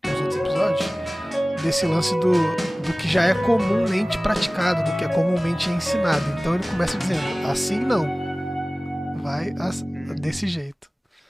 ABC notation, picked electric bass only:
X:1
M:7/8
L:1/16
Q:1/4=119
K:F#dor
V:1 name="Picked electric bass" clef=bass
F,,,2 z F,,,2 z E,,,2 z F,,,3 =G,,,2 | G,,,2 z G,,,2 z F,,,2 z G,,,3 G,,,2 | A,,,2 z A,,,2 z F,,,2 z A,,,3 F,,,2 | E,,,2 z E,,,2 z D,,2 z E,,,3 ^E,,,2 |
F,,,12- F,,,2- | F,,,12- F,,,2 |]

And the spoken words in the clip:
nos outros episódios, desse lance do, do que já é comumente praticado, do que é comumente ensinado. Então ele começa dizendo: assim não. Vai uhum. desse jeito.